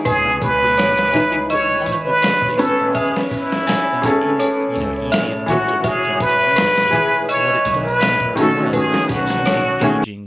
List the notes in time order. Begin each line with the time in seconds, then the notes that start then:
Already playing: E3 D#4 G#4
0.05 C#2 G#4 B4 C#5, kick, closed hi-hat, tambourine
0.42 C#2 B4, kick, closed hi-hat, tambourine
0.62 tambourine
0.78 C#5, snare, closed hi-hat, tambourine
0.99 snare
1.12 E3 D#4 B4, kick, closed hi-hat, tambourine
1.33 tambourine
1.50 C#5 D#5, closed hi-hat, tambourine
1.86 G#1, closed hi-hat, tambourine
2.05 B4, tambourine
2.22 B4, snare, closed hi-hat, tambourine
2.42 kick, triangle
2.57 B3 C#4 A4 B4, closed hi-hat, tambourine
2.78 tambourine
2.93 G#4 E5, kick, closed hi-hat, tambourine, triangle
3.16 snare
3.30 A1 E4, kick, closed hi-hat, tambourine
3.51 snare, tambourine
3.67 G#5, snare, closed hi-hat, tambourine
4.02 C#4 G#4 A4, kick, closed hi-hat, tambourine
4.23 tambourine
4.39 C#5, closed hi-hat, tambourine
4.76 C#2, tambourine
4.95 tambourine
5.12 E1 E5, snare, closed hi-hat, tambourine
5.46 A1 E3 F#4, closed hi-hat, tambourine
5.51 F#4
5.67 tambourine
5.84 E1 G#4 E5, kick, closed hi-hat, tambourine
6.20 E1 B4, kick, closed hi-hat, tambourine
6.40 tambourine
6.56 B4, snare, closed hi-hat, tambourine
6.78 snare
6.91 E3 G#4, kick, closed hi-hat, tambourine
7.12 tambourine
7.29 C#5 D#5, closed hi-hat, tambourine
7.65 B1, closed hi-hat, tambourine
7.85 B4, tambourine
8.01 E5, snare, closed hi-hat, tambourine
8.20 kick, triangle
8.36 D#3 A3 C#4 F#4 A4, closed hi-hat, tambourine
8.57 tambourine
8.73 G#4 B4, kick, closed hi-hat, tambourine, triangle
8.94 snare
9.09 B1 F#4, kick, closed hi-hat, tambourine
9.29 snare, tambourine
9.45 C#5, snare, closed hi-hat, tambourine
9.80 D#3 A3 C#4 G#4, kick, closed hi-hat, tambourine